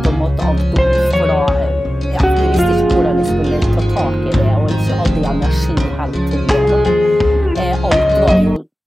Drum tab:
CP |--------|--------|--x---x-|
BD |o-o-o-o-|o-o-o-o-|o-o-o-oo|